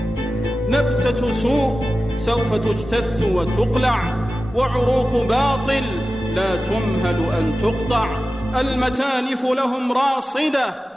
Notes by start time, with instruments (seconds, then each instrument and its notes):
Already playing: tuba A1, sub bass A1, trombone section E3 C4, french horn section C5
0.16 sub bass A1, double bass section A1, tuba A1, cello section A2, analog synth bass A2, trombone section C3 C4, synth pluck F3, viola section C4, violin section A4 A5, french horn section B4
0.44 analog synth bass A2, viola section C4, synth pluck F4, violin section A4 A5
0.72 tuba A1, double bass section A1, cello section A2, analog synth bass A2, viola section C4, violin section A4 A5
0.99 analog synth bass A2, synth pluck F3, viola section C4, violin section A4 A5
1.26 tuba A1, double bass section A1, analog synth bass A2, cello section A2, synth pluck A3, viola section C4, french horn section A4, violin section A4 A5
1.54 analog synth bass A3, synth pluck C4, viola section C4, violin section A4 A5
1.81 double bass section A1, tuba A1, analog synth bass A2, cello section A2, synth pluck F3, viola section C4, violin section A4 A5
2.09 analog synth bass A2, synth pluck A3, viola section C4, violin section A4 A5
2.36 double bass section A1, tuba A1, analog synth bass A2, cello section A2, synth pluck F3, viola section C4, french horn section F4, violin section A4 A5
2.64 analog synth bass A2, viola section C4, synth pluck F4, violin section A4 A5
2.91 double bass section A1, tuba A1, analog synth bass A2, cello section A2, viola section C4, violin section A4 A5
3.19 analog synth bass A2, synth pluck F3, viola section C4, violin section A4 A5
3.46 double bass section A1, tuba A1, analog synth bass A2, cello section A2, synth pluck A3, viola section C4, violin section A4 A5
3.74 analog synth bass A3, synth pluck C4, viola section C4, violin section A4 A5
4.02 double bass section A1, tuba A1, analog synth bass A2, cello section A2, synth pluck F3, viola section C4, violin section A4 A5
4.29 analog synth bass A2, synth pluck A3, viola section C4, violin section A4 A5
4.56 sub bass A1, double bass section A1, tuba A1, analog synth bass A2, cello section A2, trombone section A2 C4, french horn section A3, synth pluck A3, viola section A4, violin section C5 A5
4.84 analog synth bass A2, synth pluck C4
5.11 analog synth bass A2
5.39 analog synth bass A2, synth pluck A3
5.66 analog synth bass A2, synth pluck C4, french horn section E4
5.94 analog synth bass A2, synth pluck A4
6.22 analog synth bass A2, synth pluck A3, french horn section D4
6.49 analog synth bass A3, french horn section C4, synth pluck E4
6.65 french horn section D4
6.77 analog synth bass A2, synth pluck A3, french horn section C4
7.04 analog synth bass A2, synth pluck C4
7.32 analog synth bass A2
7.59 analog synth bass A2, synth pluck A3
7.87 analog synth bass A2, synth pluck C4, french horn section C4
8.15 analog synth bass A2, synth pluck A4
8.42 analog synth bass A2, synth pluck A3
8.70 analog synth bass A3, synth pluck E4